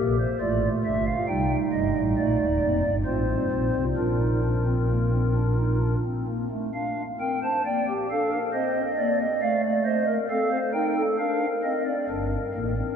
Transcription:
0.00 0.25 A#1 medium
0.00 0.25 A#2 medium
0.00 0.17 A#3 medium
0.00 0.17 G4 medium
0.00 0.16 A#4 medium
0.20 0.39 C5 medium
0.41 0.68 A1 medium
0.41 0.68 A2 medium
0.41 1.17 A3 medium
0.41 1.17 F4 medium
0.41 0.68 D5 medium
0.85 1.12 G1 medium
0.85 1.12 G2 medium
0.85 1.04 E5 medium
1.07 1.26 F5 medium
1.28 1.56 C2 medium
1.28 1.56 C3 medium
1.28 2.05 G3 medium
1.28 2.82 D#4 medium
1.28 1.56 G5 medium
1.73 1.92 G1 medium
1.73 1.92 G2 medium
1.73 2.01 D#5 medium
1.96 2.15 A1 medium
1.96 2.15 A2 medium
2.18 2.37 A#1 medium
2.18 2.37 A#2 medium
2.18 2.46 A3 medium
2.18 2.95 D5 medium
2.39 2.58 D#1 medium
2.39 2.59 D#2 medium
2.61 2.81 F1 medium
2.61 2.81 F2 medium
2.61 2.90 A#3 medium
2.84 3.03 G1 medium
2.84 3.03 G2 medium
3.05 3.34 A1 medium
3.05 3.34 A2 medium
3.05 3.84 C4 medium
3.05 3.84 F4 medium
3.05 3.84 C5 medium
3.51 3.71 A#1 medium
3.51 3.71 A#2 medium
3.73 3.94 C2 medium
3.73 3.94 C3 medium
3.96 5.95 A#1 medium
3.96 5.95 A#2 medium
3.96 4.17 D4 medium
3.96 5.95 F4 medium
3.96 5.95 A#4 medium
4.20 4.40 D#4 medium
4.43 4.63 D4 medium
4.66 4.86 C4 medium
4.89 5.09 A#3 medium
5.13 5.33 C4 medium
5.35 5.55 D4 medium
5.58 5.78 D#4 medium
5.82 6.02 D4 medium
6.05 6.25 C4 medium
6.28 6.48 A#3 medium
6.51 6.71 A3 medium
6.74 7.02 D4 medium
6.74 7.02 F5 medium
7.20 7.48 C4 medium
7.20 7.39 A#4 medium
7.20 7.39 G5 medium
7.43 7.62 C5 medium
7.43 7.62 A5 medium
7.65 7.93 A#3 medium
7.65 7.85 D5 medium
7.65 7.93 G5 medium
7.88 8.07 G4 medium
8.11 8.38 D4 medium
8.11 8.29 A4 medium
8.11 8.38 F5 medium
8.31 8.51 A#4 medium
8.53 8.81 C4 medium
8.53 8.81 C5 loud
8.53 9.18 D#5 medium
8.98 9.26 A#3 medium
8.98 9.17 D5 loud
9.20 9.39 D#5 loud
9.42 10.18 A3 medium
9.42 9.61 D5 medium
9.42 9.61 F5 loud
9.63 9.83 D5 loud
9.86 10.05 C5 loud
9.86 10.13 D#5 medium
10.07 10.27 A#4 medium
10.30 10.57 C4 medium
10.30 10.49 A4 loud
10.30 10.58 F5 medium
10.51 10.71 C5 loud
10.73 11.01 D#4 medium
10.73 10.93 A#4 loud
10.73 11.01 G5 medium
10.96 11.15 A4 medium
11.19 11.46 D4 medium
11.19 11.96 A#4 loud
11.19 11.46 F5 medium
11.64 11.92 C4 medium
11.64 11.83 D#5 medium
11.86 12.05 D5 medium
12.09 12.37 G1 medium
12.09 12.37 G2 medium
12.09 12.37 D4 medium
12.09 12.95 A#4 medium
12.54 12.82 A1 medium
12.54 12.82 A2 medium
12.54 12.73 A#3 medium
12.77 12.95 C4 medium

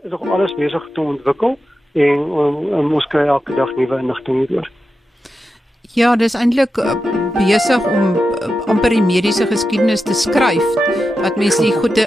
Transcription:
0.23 3.44 D4 medium
0.23 3.44 F4 medium
0.23 3.45 A#4 medium
3.47 6.68 D4 medium
3.47 6.69 F4 medium
3.47 6.70 A#4 medium
6.83 6.95 D4 medium
6.83 6.95 F4 medium
6.83 6.96 A#4 medium
7.04 7.09 D4 medium
7.04 7.10 F4 medium
7.04 7.10 A#4 medium
7.13 7.26 D4 medium
7.13 7.26 F4 medium
7.13 7.27 A#4 medium
7.34 7.52 D4 medium
7.34 7.53 F4 medium
7.34 7.53 A#4 medium
7.34 7.53 G5 medium
7.53 7.86 F5 medium
7.65 7.70 D4 medium
7.65 7.70 F4 medium
7.65 7.71 A#4 medium
7.76 7.88 D4 medium
7.76 7.88 F4 soft
7.76 7.88 A#4 medium
7.84 7.93 D5 medium
7.94 8.07 D4 medium
7.94 8.07 F4 medium
7.94 8.08 A#4 medium
7.94 8.13 C5 medium
8.15 8.33 D4 medium
8.15 8.34 F4 medium
8.15 8.52 A#4 medium
8.15 8.34 A#4 medium
8.47 8.58 D4 medium
8.47 8.58 F4 medium
8.47 8.58 A#4 medium
8.67 8.72 D4 medium
8.67 8.72 F4 medium
8.67 8.73 A4 medium
8.76 8.88 D4 medium
8.76 8.88 F4 medium
8.76 8.89 A#4 medium
8.95 9.13 D4 medium
8.95 9.13 F4 medium
8.95 9.14 A#4 medium
9.24 9.31 D4 medium
9.24 9.31 F4 medium
9.24 9.32 A#4 medium
9.35 9.48 D4 medium
9.35 9.49 F4 medium
9.35 9.49 G4 medium
9.54 9.68 D4 medium
9.54 9.68 F4 medium
9.54 9.68 A#4 medium
9.75 9.94 D4 medium
9.75 9.94 F4 medium
9.75 9.95 C5 medium
10.06 10.18 D4 medium
10.06 10.18 F4 medium
10.06 10.18 A#4 medium
10.26 10.32 D4 medium
10.26 10.33 F4 medium
10.26 10.33 C5 medium
10.35 10.48 D4 medium
10.35 10.49 F4 medium
10.35 10.50 A#4 medium
10.56 10.75 D4 medium
10.56 10.75 F4 medium
10.56 10.75 A#4 medium
10.56 10.76 A#4 medium
10.77 11.15 D5 loud
10.87 10.93 D4 medium
10.87 10.93 F4 medium
10.87 10.94 G4 medium
10.95 11.09 D4 medium
10.95 11.10 F4 medium
10.95 11.10 C5 medium
11.17 11.30 D4 medium
11.17 11.31 F4 medium
11.17 11.31 A#4 medium
11.17 11.46 C5 medium
11.37 11.56 D4 medium
11.37 11.56 F4 soft
11.37 11.56 G4 medium
11.50 11.58 A#4 medium
11.59 11.96 A#4 medium
11.67 11.79 D4 medium
11.67 11.80 F4 medium
11.67 11.80 A#4 medium
11.88 11.94 D4 medium
11.88 11.95 F4 medium
11.88 11.95 C5 medium
11.97 12.02 D4 medium
11.97 12.02 F4 soft
11.97 12.02 A#4 medium

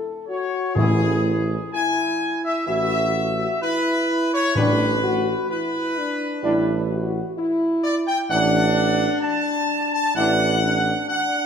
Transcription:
0.00 0.25 A4 medium
0.27 0.76 F#4 medium
0.27 0.72 C#5 medium
0.75 1.57 A1 loud
0.75 2.17 A2 loud
0.75 1.13 E3 medium
0.75 1.57 E4 medium
0.75 1.13 E4 medium
0.75 1.69 G#4 loud
1.72 2.65 E4 medium
1.72 2.40 G#5 loud
2.45 2.66 E5 loud
2.67 3.47 A1 medium
2.67 3.04 E3 medium
2.67 3.04 E4 medium
2.67 3.59 F#4 loud
2.67 3.58 E5 loud
3.62 4.53 E4 medium
3.62 4.29 B4 loud
4.34 4.55 C#5 loud
4.55 5.35 A1 loud
4.55 5.93 A2 loud
4.55 4.92 G3 medium
4.55 4.92 D4 medium
4.55 5.00 D4 medium
4.55 5.46 B4 loud
5.04 5.47 F#4 loud
5.50 5.98 E4 medium
5.50 7.33 B4 loud
5.98 6.44 D4 medium
6.42 7.22 A1 loud
6.42 6.79 G3 medium
6.42 6.78 D4 medium
6.42 6.87 E4 medium
6.91 7.37 F#4 medium
7.37 8.13 E4 loud
7.84 7.94 D5 loud
8.07 8.18 G5 loud
8.29 9.07 A1 loud
8.29 8.65 E3 medium
8.29 8.65 D4 medium
8.29 10.12 D4 loud
8.29 9.18 F#5 loud
9.22 9.92 A5 loud
9.93 10.15 A5 loud
10.16 10.94 A1 loud
10.16 10.52 E3 medium
10.16 10.52 D4 loud
10.16 10.59 E4 loud
10.16 11.05 F#5 loud
10.62 11.46 D4 medium
11.08 11.46 F#5 loud

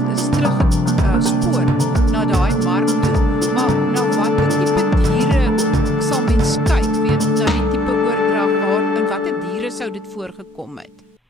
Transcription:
0.00 3.11 C3 medium
0.00 0.96 G3 medium
0.00 7.43 D4 medium
0.18 0.32 F4 medium
0.18 shaker medium
0.33 low conga medium
0.33 shaker soft
0.45 0.59 G3 medium
0.45 shaker soft
0.60 0.67 F3 medium
0.60 kick loud
0.72 shaker medium
0.87 0.98 A#3 medium
0.87 shaker soft
0.98 1.07 D3 medium
0.98 7.43 A4 medium
0.98 kick medium
0.98 low conga medium
0.98 shaker soft
1.14 1.24 A#3 medium
1.26 1.34 G4 medium
1.26 shaker medium
1.42 shaker soft
1.53 shaker soft
1.68 low conga medium
1.80 1.94 D3 medium
1.80 shaker medium
1.95 2.06 A#3 medium
1.95 kick loud
1.95 shaker soft
2.08 shaker soft
2.33 kick medium
2.33 low conga medium
2.33 shaker medium
2.49 2.60 A#3 medium
2.49 shaker soft
2.61 shaker soft
2.88 3.13 A3 medium
2.88 shaker medium
3.03 low conga medium
3.03 shaker soft
3.14 7.43 D3 medium
3.14 3.24 G3 medium
3.14 kick medium
3.14 shaker soft
3.42 3.56 F4 medium
3.42 shaker medium
3.57 3.67 C4 medium
3.57 shaker soft
3.69 3.83 G3 medium
3.69 low conga medium
3.69 shaker soft
3.95 4.10 F4 medium
3.95 shaker medium
4.11 4.22 A3 medium
4.11 shaker soft
4.24 shaker soft
4.38 low conga medium
4.49 4.64 F4 medium
4.49 shaker medium
4.66 shaker soft
4.77 4.91 G3 medium
4.77 shaker soft
4.92 4.99 F3 medium
4.92 kick loud
5.04 low conga medium
5.04 shaker medium
5.19 5.30 A3 medium
5.19 shaker soft
5.31 5.40 D3 medium
5.31 kick medium
5.31 shaker soft
5.46 5.57 A3 medium
5.58 5.67 G4 medium
5.58 shaker medium
5.73 kick soft
5.73 low conga medium
5.73 shaker soft
5.86 shaker soft
6.12 6.27 D3 medium
6.12 shaker medium
6.28 6.38 A3 medium
6.28 kick medium
6.28 shaker soft
6.39 low conga medium
6.39 shaker soft
6.66 kick medium
6.66 shaker medium
6.82 6.92 A3 medium
6.82 shaker soft
6.94 shaker soft
7.09 low conga medium
7.20 7.46 A3 medium
7.20 shaker medium
7.36 shaker soft
7.47 7.72 G3 medium
7.47 10.63 G3 medium
7.47 10.63 D4 medium
7.47 10.63 A4 medium
7.47 snare medium
7.47 floor tom medium

